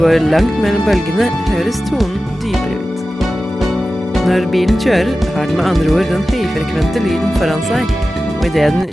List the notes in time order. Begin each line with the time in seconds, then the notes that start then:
Already playing: G3 B3 C#4 E4 A4 G5 C#6 E6
0.02 D4 D5
0.11 B1 E4 E5, open hi-hat, low conga
0.20 F#4 F#5
0.25 C#2 G4 G5, closed hi-hat
0.37 D2 F#3 C#4 D4 E4 A4 F#5 A5 C#6 D6, kick, closed hi-hat, muted conga, low conga
0.52 muted conga
0.65 D2, closed hi-hat, high conga
0.79 closed hi-hat
0.93 kick, snare, muted conga
1.07 muted conga, high conga
1.20 F#2, closed hi-hat
1.33 closed hi-hat, low conga
1.46 F#2, kick, closed hi-hat, muted conga
1.60 closed hi-hat, muted conga
1.74 C#2, closed hi-hat
1.86 closed hi-hat, high conga
2.00 kick, snare, muted conga, high conga
2.14 C#2, muted conga
2.27 G1, open hi-hat, low conga
2.41 A1, closed hi-hat
2.53 B1 F#3 B3 D4 F#4 A4 F#5 B5 D6, kick, snare, crash
2.62 A4
3.20 B1 F#3 B3 D4 F#4 F#5, kick, snare
3.29 A4
3.60 B1 F#3 B3 D4 F#4 F#5, kick, snare
3.70 A4
4.14 B1 F#3 B3 D4 F#4 F#5, kick, snare, crash
4.23 A4
4.67 D2 F#3 A3 D4 F4 F#4 A4 D5 A5 D6, kick, closed hi-hat, low conga
4.76 F#4
4.82 closed hi-hat
4.95 D2, closed hi-hat, high conga
5.08 closed hi-hat
5.22 kick, snare
5.35 closed hi-hat, muted conga, high conga
5.48 F#2, closed hi-hat
5.61 closed hi-hat, low conga
5.75 F#2, kick, closed hi-hat
5.88 kick, snare, closed hi-hat, muted conga
6.02 D2, closed hi-hat
6.15 closed hi-hat, high conga
6.28 F#4 F#5, kick, snare, high conga
6.42 D2, closed hi-hat
6.55 C#2, closed hi-hat, low conga
6.69 D2, closed hi-hat
6.81 E2 E3 G3 B3 D4 E4 G4 E5 B5, kick, closed hi-hat, muted conga, low conga
6.95 closed hi-hat, muted conga
7.08 E2, closed hi-hat, high conga
7.22 closed hi-hat
7.35 kick, snare, muted conga
7.49 closed hi-hat, high conga
7.62 G2, closed hi-hat
7.75 closed hi-hat, low conga
7.89 G2, kick, closed hi-hat
8.02 kick, closed hi-hat
8.16 D2, closed hi-hat
8.28 closed hi-hat, high conga
8.41 G4 G5, kick, snare, high conga
8.56 D2, closed hi-hat, muted conga
8.68 B1, closed hi-hat, low conga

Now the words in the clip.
går langt mellom bølgene, høres tonen dypere ut. Når bilen kjører, har den med andre ord den høyfrekvente lyden foran seg, og idet den